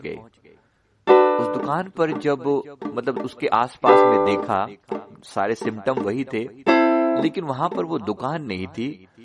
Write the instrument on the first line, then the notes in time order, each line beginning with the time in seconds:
ukulele
1.07 D4 F#4 A4 B4
1.59 D4 A4
2.12 D4 A4
2.82 D4 A4
3.16 D4 A4
3.86 D4 G4 A4 B4
4.39 D4 A4
4.91 D4 A4
5.61 D4 A4
5.97 D4 A4
6.66 C4 E4 A4 C5
7.19 A4
7.71 C4 A4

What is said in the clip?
गए। उस दुकान पर जब मतलब उसके आसपास में देखा सारे सिम्टम वही थे लेकिन वहाँ पर वो दुकान नहीं थी